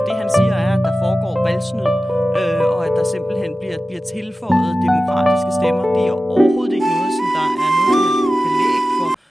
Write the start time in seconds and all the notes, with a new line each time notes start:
Already playing: A2 G3 C4 A4 C5 D5
0.10 E5
0.34 G2 B2 F#3 D5
0.84 E5
1.36 C5
1.86 D5
2.10 B4
2.35 D5
2.60 B4
2.86 A4
4.49 G2 F#3 B3 A5
4.88 F#5
5.08 D5
5.26 D5
5.64 B4
5.84 A4
6.37 B3 D4 E4 F#4 G4
6.81 A5
7.19 B5
7.57 C6
7.87 B3 D4 E4 F#4
7.93 D6
7.98 G4
8.30 B5
9.05 C6